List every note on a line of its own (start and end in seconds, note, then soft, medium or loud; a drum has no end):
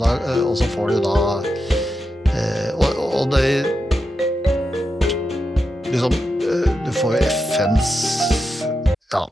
0.05 2.26 F2 medium
0.05 0.61 C4 medium
0.05 kick medium
0.05 snare soft
0.33 0.90 F4 medium
0.33 snare soft
0.60 1.70 F3 medium
0.60 0.89 C4 medium
0.60 kick medium
0.60 snare medium
0.88 2.26 C4 medium
0.88 1.17 G4 medium
0.88 snare soft
1.15 1.71 C3 medium
1.15 1.41 G#4 medium
1.15 kick medium
1.15 snare soft
1.43 2.83 G#4 medium
1.43 1.57 A#4 medium
1.43 snare soft
1.70 2.82 F3 medium
1.70 2.22 C5 medium
1.70 kick medium
1.70 snare medium
1.99 snare soft
2.25 4.45 F2 medium
2.25 3.09 C4 medium
2.25 kick medium
2.25 snare soft
2.54 snare soft
2.81 3.90 F3 medium
2.81 3.63 G#4 medium
2.81 kick medium
2.81 snare medium
3.09 4.47 C4 medium
3.09 snare soft
3.36 3.91 C3 medium
3.36 kick medium
3.36 snare soft
3.63 4.43 G#4 medium
3.63 4.20 A#4 medium
3.63 snare soft
3.91 4.43 F3 medium
3.91 kick medium
3.91 snare medium
4.19 4.47 C5 medium
4.19 snare soft
4.45 5.55 F2 medium
4.45 5.29 C#4 medium
4.45 4.57 C#5 medium
4.45 kick medium
4.45 snare soft
4.73 5.02 A#4 medium
4.73 snare soft
5.01 6.11 F3 medium
5.01 5.84 F4 medium
5.01 5.53 G#4 medium
5.01 kick medium
5.01 snare medium
5.29 6.64 C#4 medium
5.29 snare soft
5.56 6.66 F2 medium
5.56 kick medium
5.56 snare soft
5.83 6.67 F4 medium
5.83 snare soft
6.11 6.63 F3 medium
6.11 kick medium
6.11 snare medium
6.39 snare soft
6.66 8.86 D#3 medium
6.66 7.21 G4 medium
6.66 kick medium
6.66 snare soft
6.94 7.09 C5 medium
6.94 snare soft
7.12 7.24 C#5 medium
7.21 8.29 A#3 medium
7.21 7.47 G4 medium
7.21 kick medium
7.21 snare medium
7.26 7.49 D#5 medium
7.48 8.02 G4 medium
7.48 7.62 D#5 medium
7.48 snare soft
7.65 7.70 F5 medium
7.75 8.86 A#2 medium
7.75 8.20 G5 loud
7.75 kick medium
7.75 snare soft
8.03 8.82 G4 medium
8.03 snare soft
8.17 8.61 F5 medium
8.17 snare soft
8.30 8.82 A#3 medium
8.30 kick medium
8.30 snare medium
8.58 8.88 D#5 medium
8.58 snare soft
8.86 8.95 F2 medium
8.86 8.95 C4 medium
8.86 8.95 C5 medium
8.86 kick medium
8.86 snare soft